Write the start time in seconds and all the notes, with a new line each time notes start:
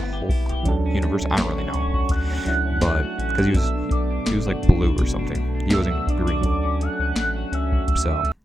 Already playing: G1 G3 B3 C4 E4 G4 B4
0.13 G4
0.29 B1 E4, kick, open hi-hat
0.49 G4, closed hi-hat
0.63 D2 E3 C#4 D4, kick, closed hi-hat
0.69 F#3 A4
0.86 C#4
1.02 A3, closed hi-hat
1.21 C#2 C#4
1.37 A1 A3 C#6, snare, clap, closed hi-hat
1.58 F#4
1.74 C#2 C#4, closed hi-hat
1.94 F#4, kick
2.09 D2 F#6, kick, closed hi-hat
2.31 C#4
2.45 C#2 F#3 A3 C#4 D4 E4 F#6, closed hi-hat
2.66 C#4
2.82 A3, snare, clap, closed hi-hat
3.03 F#4
3.18 A1 C#4, closed hi-hat
3.38 F#4, closed hi-hat
3.52 B1 B2 F#3 B3 D4, kick, closed hi-hat
3.56 A4 E6
3.75 D4
3.91 B1 A3 D6, kick, closed hi-hat
4.10 D4
4.26 F#1 A3, snare, clap, closed hi-hat
4.46 F#4
4.62 A1 D4, closed hi-hat
4.83 F#4, kick
4.98 F#1 B2, kick, closed hi-hat
5.19 D4
5.35 B1 A3, closed hi-hat
5.54 D4
5.70 C#2 F#3 A3 B3 D4 A4 E6, snare, clap, closed hi-hat
5.91 F#4
6.07 B1 D4 D6, kick, closed hi-hat
6.27 F#4, closed hi-hat
6.41 D2 F#3 C#4 D4, kick, closed hi-hat
6.46 A4
6.63 C#4
6.80 A3 F#6, closed hi-hat
6.99 C#2 C#4
7.16 A1 A3, snare, clap, closed hi-hat
7.36 F#4
7.52 C#2 C#4 E6, closed hi-hat
7.72 F#4, kick
7.88 D2, kick, closed hi-hat
8.09 C#4
8.24 C#2 A3, closed hi-hat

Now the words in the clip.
Hulk universe. I don't really know, but because he was he, he was like blue or something. He wasn't green. So